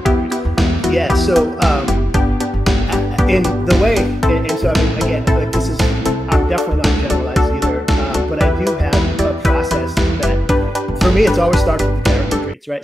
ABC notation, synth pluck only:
X:1
M:4/4
L:1/8
Q:1/4=115
K:Em
V:1 name="Synth pluck"
[B,EG] [B,EG] [B,EG] [B,EF] [B,EG] [B,EG] [B,EG] [B,EG] | [B,DG] [B,DG] [B,DG] [B,DG] [B,DG] [B,DG] [B,DG] [B,DG] | [CEA] [CEA] [CEA] [CEA] [CEA] [CEA] [CEA] [CEA] | [DFA] [DFA] [DFA] [DFA] [DFA] [DFA] [DFA] [DFA] |
[EGB] [EGB] [EGB] [EGd] [EGB] [EGB] [EGB] [EGB] | [DGB] [DGB] [DGA] [DGB] [DGB] [DGB] [DGB] [DGA] |]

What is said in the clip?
any thoughts? Yeah. So, um, in the way, and so I mean, again, like this is, I'm definitely not generalized either, um, but I do have a process that, for me, it's always starts with the character traits, right?